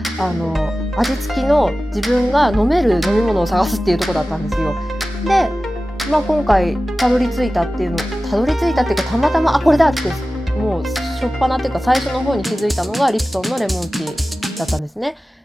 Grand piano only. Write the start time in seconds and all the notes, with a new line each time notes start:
Already playing: D#5
0.55 D#5
1.29 F5
3.03 C5
4.52 C5
5.26 C5
7.00 F5
8.49 A#4
9.23 C5
10.97 F5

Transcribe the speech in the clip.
あの、味付きの自分が飲める飲み物を探すっていうとこだったんですよ。で、まあ今回、たどり着いたっていうの、たどり着いたっていうか、たまたま、あ、これだって、もう、しょっぱなっていうか、最初の方に気づいたのが、リプトンのレモンティーだったんですね。